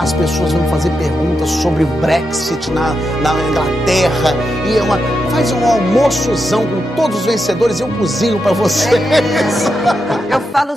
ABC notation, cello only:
X:1
M:3/4
L:1/8
Q:1/4=69
K:Blyd
V:1 name="Cello"
D3 C =G2 | G4 F2 | E2 D2 z B, | C3 D E2 |]